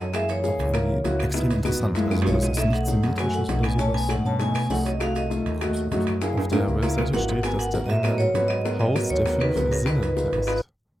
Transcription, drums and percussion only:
0.14 high bongo, high timbale, claves, maracas
0.29 high bongo, high timbale, maracas
0.44 high bongo, maracas
0.59 high timbale, maracas
0.74 high bongo, high timbale, claves, maracas
0.89 high bongo
1.04 high bongo, low bongo, high timbale, low timbale, maracas
1.19 high bongo, high timbale, claves, maracas
1.34 high bongo, maracas
1.50 high bongo, high timbale, maracas
1.65 high bongo, high timbale, claves, maracas
1.80 maracas
1.95 high bongo, high timbale, maracas
2.11 high bongo, high timbale, claves, maracas
2.22 low timbale
2.26 high bongo, low bongo, maracas
2.33 low timbale
2.42 high bongo, low timbale, maracas
2.57 high bongo, high timbale, claves, maracas
2.73 high bongo, high timbale
2.88 high bongo, maracas
3.03 high timbale, maracas
3.18 high bongo, high timbale, claves, maracas
3.33 high bongo, maracas
3.49 high bongo, low bongo, high timbale, low timbale, maracas
3.63 high bongo, high timbale, claves, maracas
3.79 high bongo, maracas
3.94 high bongo, high timbale
4.09 high bongo, high timbale, claves, maracas
4.25 maracas
4.40 high bongo, high timbale, maracas
4.55 high bongo, high timbale, claves, maracas
4.70 high bongo, low bongo, low timbale, maracas
4.85 high bongo, high timbale, maracas
5.00 high bongo, high timbale, claves, maracas
5.15 high bongo, high timbale, maracas
5.31 high bongo, maracas
5.46 high timbale, maracas
5.61 high bongo, high timbale, claves, maracas
5.76 high bongo, maracas
5.92 high bongo, low bongo, high timbale, maracas
6.07 high bongo, high timbale, claves, maracas
6.21 high bongo, high timbale, maracas
6.37 high bongo, high timbale
6.52 high bongo, high timbale, claves, maracas
6.68 maracas
6.83 high bongo, low timbale, maracas
6.98 high bongo, low timbale, claves
7.13 high bongo, low bongo, low timbale, maracas
7.28 high bongo, low timbale, maracas
7.43 high bongo, high timbale, claves, maracas
7.58 high bongo, high timbale, maracas
7.74 high bongo, maracas
7.90 high timbale, maracas
8.04 high bongo, high timbale, claves, maracas
8.20 high bongo, maracas
8.35 high bongo, low bongo, high timbale, low timbale, maracas
8.50 high bongo, high timbale, claves, maracas
8.65 high bongo, maracas
8.81 high bongo, high timbale
8.96 high bongo, high timbale, claves, maracas
9.11 maracas
9.26 high bongo, high timbale, maracas
9.41 high bongo, high timbale, claves
9.56 high bongo, low bongo, low timbale, maracas
9.71 high bongo, high timbale, maracas
9.86 high bongo, high timbale, claves, maracas
10.01 high bongo, high timbale, maracas
10.17 high bongo, maracas
10.33 high timbale, maracas
10.47 high bongo, high timbale, claves, maracas

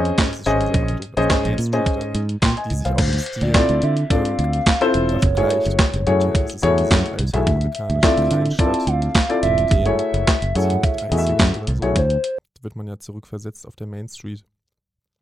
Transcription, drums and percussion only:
0.05 closed hi-hat
0.18 kick, snare, clap, closed hi-hat
0.33 closed hi-hat
0.46 closed hi-hat
0.61 closed hi-hat
0.74 kick, closed hi-hat
0.88 closed hi-hat
1.02 closed hi-hat
1.17 closed hi-hat
1.30 kick, snare, clap, closed hi-hat
1.45 closed hi-hat
1.58 closed hi-hat
1.73 closed hi-hat
1.86 kick, closed hi-hat
2.01 closed hi-hat
2.15 closed hi-hat
2.29 closed hi-hat
2.42 kick, snare, clap, closed hi-hat
2.57 closed hi-hat
2.70 closed hi-hat
2.85 closed hi-hat
2.98 kick, closed hi-hat, crash
3.13 closed hi-hat
3.26 closed hi-hat
3.41 closed hi-hat
3.54 kick, snare, clap, closed hi-hat
3.69 closed hi-hat
3.82 closed hi-hat
3.97 closed hi-hat
4.10 kick, closed hi-hat
4.25 closed hi-hat
4.39 closed hi-hat
4.53 closed hi-hat
4.66 kick, snare, clap, closed hi-hat
4.81 closed hi-hat
4.94 closed hi-hat
5.09 closed hi-hat
5.22 kick, closed hi-hat
5.37 closed hi-hat
5.50 closed hi-hat
5.66 closed hi-hat
5.79 kick, snare, clap, closed hi-hat
5.94 closed hi-hat
6.07 closed hi-hat
6.21 closed hi-hat
6.35 kick, closed hi-hat
6.50 closed hi-hat
6.63 closed hi-hat
6.78 closed hi-hat
6.91 kick, snare, clap, closed hi-hat
7.06 closed hi-hat
7.19 closed hi-hat
7.34 closed hi-hat
7.47 kick, closed hi-hat
7.61 closed hi-hat
7.75 closed hi-hat
7.90 closed hi-hat
8.03 kick, snare, clap, closed hi-hat
8.18 closed hi-hat
8.31 closed hi-hat
8.46 closed hi-hat
8.59 kick, closed hi-hat
8.74 closed hi-hat
8.87 closed hi-hat
9.02 closed hi-hat
9.15 kick, snare, clap, closed hi-hat
9.30 closed hi-hat
9.43 closed hi-hat
9.58 closed hi-hat
9.71 kick, closed hi-hat
9.86 closed hi-hat
9.99 closed hi-hat
10.14 closed hi-hat
10.27 kick, snare, clap, closed hi-hat
10.42 closed hi-hat
10.55 closed hi-hat
10.70 closed hi-hat
10.83 kick, closed hi-hat
10.98 closed hi-hat
11.12 closed hi-hat
11.27 closed hi-hat
11.39 kick, snare, clap, closed hi-hat
11.54 closed hi-hat
11.67 closed hi-hat
11.82 closed hi-hat
11.96 kick, closed hi-hat
12.10 closed hi-hat
12.24 closed hi-hat

